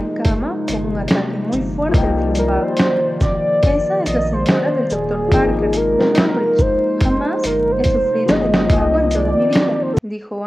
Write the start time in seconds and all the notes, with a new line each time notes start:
Already playing: C3 F3 G#3 A#3 D#4 G#4
0.25 kick, closed hi-hat
0.68 G1, closed hi-hat, shaker
1.08 snare, closed hi-hat
1.53 G1, shaker
1.89 F3 A#3
1.94 C2 D#3 D#4 D5 G5, kick, closed hi-hat
2.35 A#4, closed hi-hat, shaker
2.63 C5
2.77 snare, closed hi-hat
3.21 D5, kick, snare, shaker
3.63 kick, closed hi-hat
4.06 A#1 D#5, closed hi-hat, shaker
4.33 C5
4.46 C5, snare, closed hi-hat
4.90 D#1 G#4, shaker
5.28 F3 G#3 A#3, kick, closed hi-hat
5.32 G#1 C3 D#4
5.36 G#4
5.73 A#4, closed hi-hat, shaker
6.01 snare
6.15 snare, closed hi-hat
6.19 A#4
6.59 C5, kick, shaker
7.01 kick, closed hi-hat
7.44 G1 A#4, closed hi-hat, shaker
7.71 C5
7.84 kick, closed hi-hat
8.25 G1 F3 A#3 D#4 G#4, snare, shaker
8.30 D#5
8.54 snare
8.67 C2 D#3 F3 A#3 C4 D#4, kick, closed hi-hat
8.72 D#4 G5
9.11 closed hi-hat, shaker
9.15 D5
9.53 snare, closed hi-hat
9.82 C5
9.94 A4